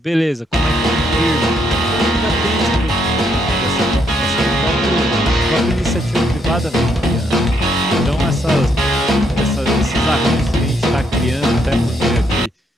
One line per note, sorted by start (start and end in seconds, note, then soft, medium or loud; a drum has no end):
0.53 0.64 D#1 medium
0.53 0.83 D#2 medium
0.53 0.82 A#2 medium
0.53 0.82 D#3 loud
0.53 kick loud
0.53 open hi-hat medium
0.68 0.78 C#2 medium
0.68 open hi-hat soft
0.83 0.93 D#1 medium
0.83 1.13 D#2 medium
0.83 1.13 A#2 medium
0.83 1.13 D#3 medium
0.83 snare loud
0.83 open hi-hat medium
0.98 1.08 D#1 medium
0.98 kick medium
0.98 open hi-hat soft
1.12 1.23 D#1 medium
1.12 1.42 D#2 medium
1.12 1.41 A#2 medium
1.12 1.40 D#3 medium
1.12 kick medium
1.12 open hi-hat medium
1.27 1.37 D#1 medium
1.27 open hi-hat soft
1.42 1.52 D#1 medium
1.42 1.71 D#2 medium
1.42 1.71 A#2 medium
1.42 1.71 D#3 medium
1.42 snare loud
1.42 open hi-hat medium
1.56 1.66 D#1 medium
1.56 kick medium
1.56 open hi-hat soft
1.71 1.81 D#1 medium
1.71 2.02 D#2 medium
1.71 2.02 A#2 medium
1.71 2.00 D#3 loud
1.71 kick medium
1.71 open hi-hat medium
1.85 1.96 F#1 medium
1.85 open hi-hat soft
1.99 2.11 D#2 medium
1.99 2.31 D#2 medium
1.99 2.31 A#2 medium
1.99 2.32 D#3 medium
1.99 snare loud
1.99 open hi-hat medium
2.15 2.25 D#1 medium
2.15 kick medium
2.15 open hi-hat soft
2.30 2.40 D#2 medium
2.30 2.59 D#2 medium
2.30 2.59 A#2 medium
2.30 2.58 D#3 medium
2.30 kick medium
2.30 open hi-hat medium
2.45 2.54 D#2 medium
2.45 open hi-hat soft
2.59 2.69 D#1 medium
2.59 2.74 D#2 medium
2.59 2.74 A#2 medium
2.59 2.74 D#3 loud
2.59 snare loud
2.59 open hi-hat medium
2.74 2.83 F#1 medium
2.74 kick loud
2.74 open hi-hat soft
2.88 2.99 F#1 medium
2.88 3.18 F#2 medium
2.88 3.17 C#3 loud
2.88 3.17 F#3 loud
2.88 open hi-hat medium
3.04 3.14 D#1 medium
3.04 open hi-hat soft
3.18 3.29 F#1 medium
3.18 3.46 F#2 medium
3.18 3.47 C#3 medium
3.18 3.48 F#3 medium
3.18 snare loud
3.18 open hi-hat medium
3.34 3.44 F#1 medium
3.34 kick medium
3.34 open hi-hat medium
3.47 3.58 F#1 medium
3.47 3.76 F#2 medium
3.47 3.76 C#3 medium
3.47 3.75 F#3 medium
3.47 kick medium
3.47 open hi-hat medium
3.64 3.73 F#1 medium
3.64 open hi-hat medium
3.76 3.89 F#1 medium
3.76 3.92 F#2 medium
3.76 3.92 C#3 medium
3.76 3.91 F#3 medium
3.76 snare loud
3.76 open hi-hat medium
3.93 4.03 C#2 medium
3.93 kick loud
3.93 open hi-hat medium
4.08 4.17 C#2 medium
4.08 4.37 C#3 medium
4.08 4.36 G#3 loud
4.08 4.35 C#4 loud
4.08 open hi-hat medium
4.23 4.33 F1 medium
4.23 open hi-hat soft
4.36 4.48 C#2 medium
4.36 4.65 C#3 medium
4.36 4.66 G#3 medium
4.36 4.66 C#4 medium
4.36 snare loud
4.36 open hi-hat medium
4.52 4.61 C#2 medium
4.52 kick medium
4.52 open hi-hat soft
4.67 4.76 C#2 medium
4.67 4.95 C#3 medium
4.67 4.95 G#3 medium
4.67 4.94 C#4 medium
4.67 kick medium
4.67 snare medium
4.82 4.91 C#2 medium
4.82 snare medium
4.95 5.06 C#2 medium
4.95 5.25 C#3 medium
4.95 5.25 G#3 medium
4.95 5.24 C#4 medium
4.95 snare medium
5.11 5.21 G#1 medium
5.11 snare medium
5.26 5.45 D#1 medium
5.26 5.54 D#2 medium
5.26 5.55 A#2 loud
5.26 5.55 D#3 medium
5.26 kick loud
5.26 crash loud
5.41 open hi-hat medium
5.56 5.66 D#1 medium
5.56 5.69 D#2 medium
5.56 5.69 A#2 medium
5.56 snare loud
5.56 open hi-hat medium
5.70 5.80 D#1 medium
5.70 kick medium
5.70 open hi-hat medium
5.78 kick medium
5.85 5.95 D#1 medium
5.85 5.98 D#2 medium
5.85 5.99 A#2 medium
5.85 kick medium
5.85 open hi-hat medium
6.00 6.11 A#1 medium
6.00 open hi-hat medium
6.15 6.35 D#1 medium
6.15 6.28 D#2 medium
6.15 6.28 A#2 medium
6.15 snare loud
6.15 open hi-hat medium
6.30 kick medium
6.30 open hi-hat medium
6.44 6.63 D#1 medium
6.44 6.58 D#2 medium
6.44 6.57 A#2 medium
6.44 kick medium
6.44 open hi-hat medium
6.59 open hi-hat medium
6.74 6.84 D#1 medium
6.74 6.87 D#2 medium
6.74 6.87 A#2 medium
6.74 snare loud
6.74 open hi-hat medium
6.88 6.98 D#1 medium
6.88 kick medium
6.88 open hi-hat medium
6.96 kick medium
7.03 7.13 D#1 medium
7.03 7.16 D#2 medium
7.03 7.16 A#2 medium
7.03 kick loud
7.03 open hi-hat medium
7.18 7.29 D#1 medium
7.18 open hi-hat soft
7.32 7.43 D#1 medium
7.32 7.45 D#2 medium
7.32 7.46 A#2 medium
7.32 snare loud
7.32 open hi-hat medium
7.47 7.56 F#1 medium
7.47 kick medium
7.47 open hi-hat soft
7.61 7.81 F#1 medium
7.61 7.88 F#2 medium
7.61 7.88 C#3 medium
7.61 7.90 F#3 loud
7.61 open hi-hat medium
7.76 open hi-hat soft
7.89 8.00 F#1 medium
7.89 8.03 F#2 medium
7.89 8.03 C#3 medium
7.89 snare loud
7.89 open hi-hat medium
8.06 8.15 F#1 medium
8.06 kick medium
8.06 open hi-hat medium
8.13 kick medium
8.18 8.30 F#1 medium
8.18 8.33 F#2 medium
8.18 8.32 C#3 medium
8.18 kick medium
8.18 open hi-hat medium
8.35 8.45 C#2 medium
8.35 open hi-hat medium
8.47 8.59 F#1 medium
8.47 8.62 F#2 medium
8.47 8.62 C#3 medium
8.47 snare loud
8.47 open hi-hat medium
8.64 8.74 C#2 medium
8.64 kick medium
8.64 open hi-hat medium
8.77 8.97 C#2 medium
8.77 9.06 C#3 medium
8.77 9.07 G#3 medium
8.77 9.07 C#4 loud
8.77 open hi-hat medium
8.93 open hi-hat medium
9.07 9.18 C#2 medium
9.07 9.21 C#3 medium
9.07 9.21 G#3 medium
9.07 snare loud
9.07 open hi-hat medium
9.23 9.32 C#2 medium
9.23 kick medium
9.23 open hi-hat medium
9.30 kick medium
9.37 9.47 C#2 medium
9.37 9.50 C#3 medium
9.37 9.51 G#3 medium
9.37 kick medium
9.37 open hi-hat medium
9.53 9.62 C#2 medium
9.53 open hi-hat soft
9.66 9.86 C#2 medium
9.66 9.80 C#3 medium
9.66 9.80 G#3 medium
9.66 snare loud
9.66 open hi-hat medium
9.81 kick medium
9.81 open hi-hat medium
9.95 10.15 D#1 medium
9.95 10.23 D#2 medium
9.95 10.24 A#2 medium
9.95 10.25 D#3 medium
9.95 kick medium
9.95 open hi-hat medium
10.10 open hi-hat medium
10.24 10.35 D#1 medium
10.24 10.38 D#2 medium
10.24 10.39 A#2 medium
10.24 snare loud
10.24 open hi-hat medium
10.39 10.50 D#1 medium
10.39 kick medium
10.39 open hi-hat medium
10.47 kick medium
10.54 10.64 D#1 medium
10.54 10.68 D#2 medium
10.54 10.68 A#2 medium
10.54 kick medium
10.54 open hi-hat medium
10.68 10.79 A#1 medium
10.68 open hi-hat medium
10.83 11.04 D#1 medium
10.83 10.97 D#2 medium
10.83 10.97 A#2 medium
10.83 snare loud
10.83 open hi-hat medium
10.98 kick medium
10.98 open hi-hat medium
11.13 11.32 D#1 medium
11.13 11.27 D#2 medium
11.13 11.27 A#2 medium
11.13 kick loud
11.13 open hi-hat medium
11.28 open hi-hat medium
11.42 11.52 D#1 medium
11.42 11.56 D#2 medium
11.42 11.57 A#2 medium
11.42 snare loud
11.42 open hi-hat medium
11.57 11.67 D#1 medium
11.57 kick medium
11.57 open hi-hat medium
11.65 kick medium
11.72 11.82 D#1 medium
11.72 11.86 D#2 medium
11.72 11.86 A#2 medium
11.72 kick loud
11.72 open hi-hat medium
11.88 11.97 D#1 medium
11.88 open hi-hat medium
12.00 12.16 D#1 medium
12.00 12.15 D#2 medium
12.00 12.15 A#2 medium
12.00 snare loud
12.00 open hi-hat medium
12.16 12.26 F#1 medium
12.16 kick loud
12.16 open hi-hat medium
12.30 12.46 F#1 medium
12.30 12.46 F#2 medium
12.30 12.46 C#3 medium
12.30 12.46 F#3 medium
12.30 open hi-hat medium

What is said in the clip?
Beleza, como é que confirma? Hoje a gente já tem dispositivos para fazer essa confirmação, o próprio própria iniciativa privada vem criando, né? Então essas essa, esses arranjos que a gente está criando, até por meio aqui